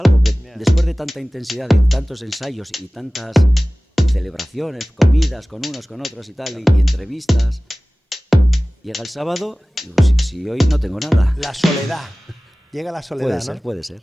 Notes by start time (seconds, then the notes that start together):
0.05 kick
0.26 closed hi-hat
0.67 kick, closed hi-hat
0.77 closed hi-hat
1.08 closed hi-hat
1.50 closed hi-hat
1.71 kick
1.91 closed hi-hat
2.33 closed hi-hat
2.43 closed hi-hat
2.74 closed hi-hat
3.15 closed hi-hat
3.36 kick
3.57 closed hi-hat
3.98 kick, closed hi-hat
4.08 closed hi-hat
4.39 closed hi-hat
4.81 closed hi-hat
5.02 kick
5.22 closed hi-hat
5.64 closed hi-hat
5.74 closed hi-hat
6.05 closed hi-hat
6.46 closed hi-hat
6.67 kick
6.88 closed hi-hat
7.29 kick, closed hi-hat
7.39 closed hi-hat
7.70 closed hi-hat
8.12 closed hi-hat
8.33 kick
8.53 closed hi-hat
8.95 closed hi-hat
9.05 closed hi-hat
9.36 closed hi-hat
9.77 closed hi-hat
9.98 kick
10.19 closed hi-hat
10.60 kick, closed hi-hat
10.71 closed hi-hat
11.02 closed hi-hat
11.12 kick
11.43 closed hi-hat
11.64 snare, crash